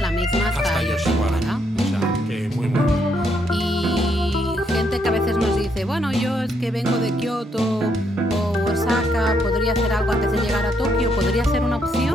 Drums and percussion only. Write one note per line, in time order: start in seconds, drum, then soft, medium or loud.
0.33 snare medium
0.33 hi-hat pedal soft
0.33 ride medium
0.55 ride soft
0.68 ride medium
1.05 snare medium
1.05 hi-hat pedal medium
1.05 ride medium
1.28 ride soft
1.42 ride medium
1.78 snare medium
1.78 hi-hat pedal medium
1.78 ride medium
2.02 ride soft
2.15 ride medium
2.51 hi-hat pedal soft
2.51 mid tom soft
2.63 mid tom medium
2.75 mid tom medium
2.88 kick medium
2.88 crash medium
3.24 snare medium
3.24 hi-hat pedal soft
3.24 ride medium
3.47 ride soft
3.60 ride soft
3.96 snare medium
3.96 hi-hat pedal medium
3.96 ride medium
4.32 ride soft
4.68 snare medium
4.68 hi-hat pedal medium
4.68 ride medium
4.92 ride soft
5.05 ride medium
5.41 snare medium
5.41 hi-hat pedal soft
5.41 ride medium
5.64 ride soft
5.77 ride medium
6.13 snare medium
6.13 hi-hat pedal medium
6.13 ride medium
6.49 ride medium
6.86 snare medium
6.86 hi-hat pedal medium
6.86 ride medium
7.08 ride soft
7.21 ride medium
7.58 snare medium
7.58 hi-hat pedal medium
7.58 ride medium
7.94 ride medium
8.31 snare medium
8.31 hi-hat pedal medium
8.31 ride medium
8.54 ride soft
8.67 ride medium
8.89 snare medium
8.89 ride medium
9.03 hi-hat pedal medium
9.26 ride soft
9.40 ride medium
9.76 snare medium
9.76 hi-hat pedal soft
9.76 ride medium
10.12 ride soft
10.35 snare medium
10.49 snare medium
10.49 hi-hat pedal medium
10.49 ride medium
10.72 ride soft
10.85 ride medium
10.97 snare soft
11.10 snare soft
11.21 snare medium
11.21 hi-hat pedal medium
11.21 ride medium
11.44 kick medium
11.44 ride medium
11.94 snare medium
11.94 hi-hat pedal soft
11.94 ride medium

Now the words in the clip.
La misma hasta Yoshiwara. O sea, Mm. que muy, muy bien. Y gente que a veces nos dice, bueno, yo es que vengo de Kioto o Osaka, podría hacer algo antes de llegar a Tokio, podría ser una opción.